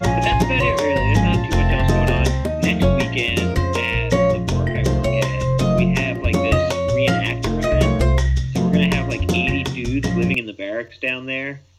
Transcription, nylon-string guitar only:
X:1
M:4/4
L:1/8
Q:1/4=162
K:Bbm
V:1 name="Nylon-string guitar"
[F,A,DF] [A,DF] [F,A,DF] [A,DF] z2 [F,A,DF] [A,DF] | [C,E,=A,CF] [A,CF] [C,E,A,CF] [A,CF] z2 [C,E,A,CF] [A,CF] | [F,A,DF] [A,DF] [F,A,DF] [A,DF] z2 [F,A,DF] [A,DF] | [C,E,=A,CF] [A,CF] [C,E,A,CF] [A,CF] z2 [C,E,A,CF] [A,CF] |
[F,A,DF] [A,DF] [F,A,DF] [A,DF] z2 [F,A,DF] [A,DF] | [C,E,=A,CF] [A,CF] [C,E,A,CF] [A,CF] z2 [C,E,A,CF] [A,CF] | [F,A,DF] [A,DF] [F,A,DF] [A,DF] z2 [F,A,DF] [A,DF] |]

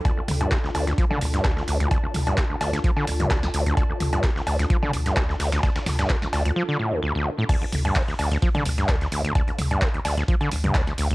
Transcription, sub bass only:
X:1
M:4/4
L:1/8
Q:"Swing 16ths" 1/4=129
K:Dm
V:1 name="Sub bass" clef=bass
z D,, z D,, z D,, D,, D,, | z D,, z D,, z D,, D,, D,, | z D,, z D,, z D,, D,, D,, | z D,, z D,, z4 |
z D,, z D,, z D,, D,, D,, | z D,, z D,, z D,, D,, D,, |]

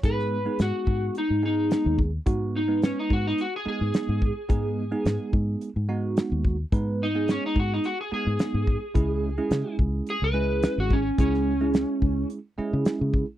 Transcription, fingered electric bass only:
X:1
M:4/4
L:1/16
Q:1/4=108
K:G#m
V:1 name="Fingered electric bass" clef=bass
G,,4 G,, z G,,2 z G,,4 D,,3 | G,,6 G,,2 z3 G,, z G,,2 z | G,,4 G,, z G,,2 z G,,4 D,,3 | G,,6 G,,2 z3 G,, z G,,2 z |
C,,4 C, z C,,2 z C,,4 G,,,3 | C,,6 C,,2 z3 C, z C,2 z |]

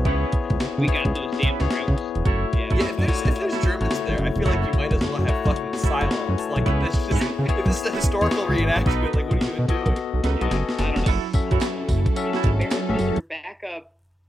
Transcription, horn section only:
X:1
M:4/4
L:1/16
Q:"Swing 16ths" 1/4=109
K:F#dor
V:1 name="Horn section"
[CEB]2 z8 [CEB] z4 z | [EFA] z2 [EFA] z4 z [EFA] z6 | [EFA]2 z8 [EFA] z4 z | [CEB] z2 [CEB] z4 z [CEB] z6 |
[DAB]2 z8 [DAB] z4 z | [EFA] z2 [EFA] z4 z [EFA] z6 |]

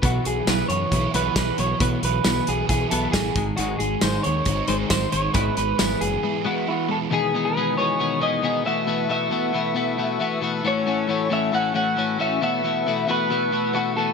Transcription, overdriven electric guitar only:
X:1
M:4/4
L:1/8
Q:1/4=136
K:E
V:1 name="Overdriven electric guitar" clef=bass
B,, F, E, B, E B, E, F, | B,, F, E, B, E B, E, G,, | G,, G, D, ^B, D B, D, G, | G,, G, E, B, E B, E, G, |
z8 | z8 | z8 | z8 |]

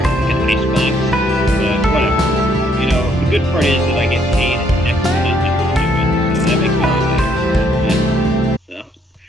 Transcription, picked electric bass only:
X:1
M:4/4
L:1/16
Q:1/4=84
K:C
V:1 name="Picked electric bass" clef=bass
C,,2 C,,2 C,,2 C,,3 z C,,2 C,,2 C,,2 | F,,,2 F,,,2 F,,,2 F,,,3 z F,,,2 F,,,2 F,,,2 | C,,2 C,,2 C,,2 C,,3 z C,,2 C,,2 C,,2 |]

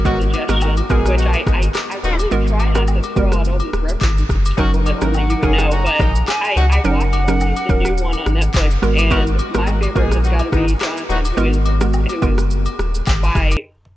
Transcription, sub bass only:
X:1
M:4/4
L:1/16
Q:"Swing 16ths" 1/4=106
K:G#dor
V:1 name="Sub bass" clef=bass
G,,,3 G,,,3 A,,,4 G,,,2 z2 D,,,2 | G,,,4- G,,, z F,,,4 D,,,2 G,,,2 F,,,2 | F,,,3 G,,,3 F,,,4 A,,,2 z2 C,,2 | F,,,4- F,,, z D,,,4 G,,,2 F,,,2 G,,,2- |
G,,,3 G,,,3 A,,,4 G,,,2 z2 D,,,2 | G,,,4- G,,, z F,,,4 D,,,2 G,,,2 F,,,2 |]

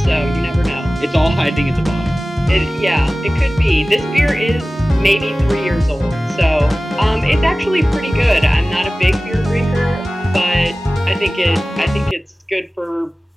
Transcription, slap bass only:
X:1
M:4/4
L:1/16
Q:"Swing 16ths" 1/4=99
K:Bbm
V:1 name="Slap bass" clef=bass
B,,,3 A,,, z B,,, z A,,, F,,, z F,,, A,,, =A,,, F,,, z F,,, | E,, z2 E, z E,, z E,, E, z2 E, z E,, z A,,, | B,,, z2 B,, z B,,, z B,,, B,, z2 B,, z2 E,, G,,, | A,,, z2 A,, z A,,, z A,,, A,, z2 A,, z A,,, G,,,2- |
G,,,2 z G,, z G,,, z G,,, G,, z2 G,, z2 D,, A,,, |]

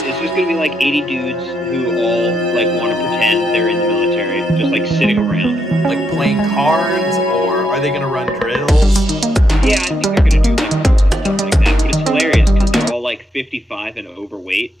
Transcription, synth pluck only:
X:1
M:4/4
L:1/16
Q:1/4=111
K:Ebmix
V:1 name="Synth pluck" clef=bass
z16 | z16 | z _F, D z F, A, A, F, _C z F, D z F, A, A, | z16 |
E, G, G, E, B, z E, C z E, G, G, E, B, z E, | C z E, G, G, E, B, z E, C z E, G, G, E, B, |]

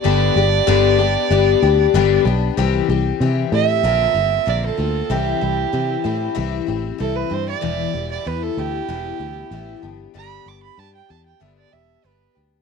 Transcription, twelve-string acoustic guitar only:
X:1
M:4/4
L:1/8
Q:1/4=95
K:G
V:1 name="Twelve-string acoustic guitar"
[G,,D,G,B,DG] [G,B,DG] [G,,D,G,B,DG] [G,B,DG] [G,B,DG] [G,B,DG] [G,,D,G,B,DG] [G,B,DG] | [C,E,G,CG] [G,CG] [E,G,CG] [G,CG] [_B,,D,_B,C=F] [B,CF] [D,B,CF] [B,CF] | [C,E,G,CE] [G,CE] [E,G,CE] [G,CE] [C,E,G,CE] [G,CE] [E,G,CE] [G,CE] | [E,,B,,E,G,B,E] [E,G,B,E] [E,G,B,E] [E,G,B,E] [E,,B,,E,G,B,E] [E,G,B,E] [E,G,B,E] [G,B,DG] |
[G,,D,G,B,DG] [G,B,DG] [G,B,DG] [G,B,DG] [G,,D,G,B,DG] [G,B,DG] [G,B,DG] [G,B,DG] |]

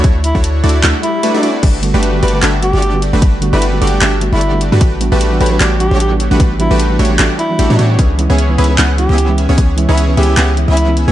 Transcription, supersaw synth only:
X:1
M:4/4
L:1/16
Q:"Swing 16ths" 1/4=151
K:Glyd
V:1 name="Supersaw synth"
[A,DE] z2 [A,DEFc]3 [A,DEFd]2 [A,DEFe] z3 [A,DEFB] [A,DEFd] [A,DEFd]2 | [A,DFGB] z2 [A,DFGB]3 [A,DFGd]2 [A,DFGe] z2 [A,DFGd]4 [A,DFGB] | [A,DFGB] z2 [A,DFGB]3 [A,DFGd]2 [A,DFGe] z2 [A,DFGd]4 [A,DFGB] | [A,DFG] z2 [A,DFGB]3 [A,DFGc]2 [A,DFGd] z2 [A,DFGc]4 [A,DFGB] |
[DFGB] z2 [A,DFGB]3 [A,DFGc]2 [A,DFGd] z3 [A,DFGA] [A,DFGc] [A,DFGc]2 | [B,CE^Gc] z2 [B,CEGc]3 [B,CEGe]2 [B,CEGf] z2 [B,CEGe]4 [B,CEGc] | [B,CE] z2 [B,CE^Gc]3 [B,CEGe]2 [B,CEGf] z2 [B,CEGe]4 [B,CEGc] |]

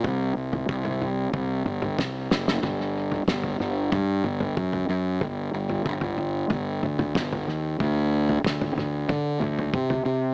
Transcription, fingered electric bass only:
X:1
M:4/4
L:1/8
Q:1/4=93
K:none
V:1 name="Fingered electric bass" clef=bass
C,, C,, C,,2 C,, G,,, C,, ^F,,, | G,,,2 G,,, G,,, G,, G,,, ^F,, F,, | G,,, G,,, G,,,2 G,,, D,, G,,, _E,, | D,,2 D,, D,, D, D,, C, C, |]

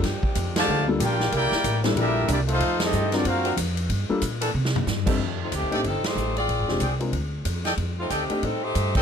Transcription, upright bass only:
X:1
M:4/4
L:1/8
Q:"Swing" 1/4=186
K:Cmix
V:1 name="Upright bass" clef=bass
G,, z F,,2 D,,2 B,,,2 | C,, z A,,,2 B,,,2 C,,2 | F,,2 G,,2 ^F,,2 ^E,,2 | G,, z B,,2 C,2 G,,2 |
[K:Fmix] F,,2 (3D,, C,, A,,, G,,, z A,,,2 | (3B,,, _A,,, F,,, C,,2 D,,2 F,,2 | F,,2 D,, z A,,2 G,,2 |]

